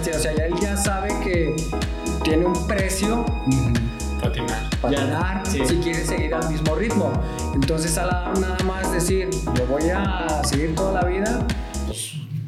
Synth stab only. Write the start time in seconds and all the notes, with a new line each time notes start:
Already playing: B3 D#4 F#4 A#4
0.51 B3 D#4 E4 G#4
1.09 B3 D#4 E4 G#4
1.72 B3 D#4 E4 G#4
2.21 B3 D#4 E4 G#4
2.45 B3 D#4 E4 B4
3.02 B3 D#4 E4 G#4
4.39 B3 D#4 F#4 A#4
4.96 B3 D#4 F#4 A#4
5.60 B3 D#4 F#4 A#4
6.08 B3 D#4 F#4 A#4
6.32 B3 D#4 F#4 C#5
6.90 B3 D#4 F#4 A#4
8.26 B3 D#4 E4 G#4
8.84 B3 D#4 E4 G#4
9.47 B3 D#4 E4 G#4
9.95 B3 D#4 E4 G#4
10.19 B3 D#4 E4 B4
10.77 B3 D#4 E4 G#4